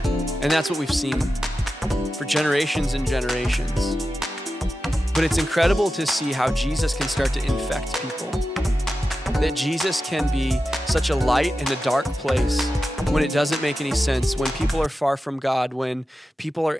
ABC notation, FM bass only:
X:1
M:4/4
L:1/16
Q:"Swing 16ths" 1/4=129
K:F#phr
V:1 name="FM bass" clef=bass
D,,,4 z3 =C,, z G,,, D,,,4 z E,,, | E,,, z6 D,,,3 E,,,3 G,,, E,,,2- | E,,,4 z3 D,,, z A,,, B,,,3 E,, z2 | F,,, z6 E,,,3 F,,,3 A,,, F,,,2- |
F,,,4 z3 E,,, z B,,, F,,,4- F,,, F,,, | B,,, z6 A,,,3 B,,,3 D,, B,,,2- | B,,,4 z3 A,,, z E,, B,,,4 z D,,, | D,,, z6 =C,,3 D,,,3 =F,,, D,,,2 |]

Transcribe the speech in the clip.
And that's what we've seen for generations and generations. But it's incredible to see how Jesus can start to infect people that Jesus can be such a light in a dark place when it doesn't make any sense, when people are far from God, when people are